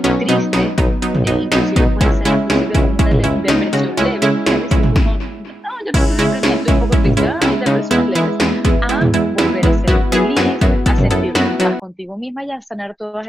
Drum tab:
CC |----------------|----------------|----------------|x---------------|
HH |x-x-x-x-x-x-x-x-|x-x-x-x-x-x-x-x-|x-x-x-x---------|x-x-x-x-x-x-x-x-|
SD |----o-------o---|----o-------o---|----o---o-------|----o-------o---|
T2 |---------o------|---------o------|-------o--------|---------o------|
BD |------o-------o-|o-----o-o-------|------o-o-------|o-----o-o-------|

CC |----------------|----------------|
HH |x-x-x-x-x-x-x-x-|x-x-x-x-x-x-x-x-|
SD |----o-------o---|----o-------o---|
T2 |---------o------|---------o------|
BD |------o-------o-|o-----o-o-------|